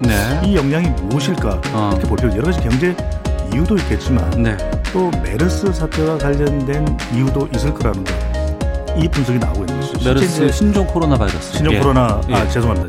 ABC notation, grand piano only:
X:1
M:4/4
L:1/8
Q:1/4=112
K:Db
V:1 name="Grand piano"
[DFAd] [DFAB] [DFAc] [DFAB] [DFAc] [DFAd] [DFAB] [DFAd] | [DGAd] [DGAd] [DGAd] [DGAd] [DGAe] [DGAd] [DGAd] [EGBd]- | [EGBd] [EGBd] [EGBd] [EGBd] [EGBd] [EGBd] [EGBd] [EGBe] | [CEAc] [CEAc] [CEAc] [CEAe] [CEAB] [CEAc] [CEAc] [CEAB] |
[DFAd] [DFAB] [DFAd] [DFAe] [DFAd] [DFAd] [DFAc] [DFAd] | [DGAd] [DGAd] [DGAd] [DGAc] [DGAd] [DGAd] [DGAd] [EGBd] |]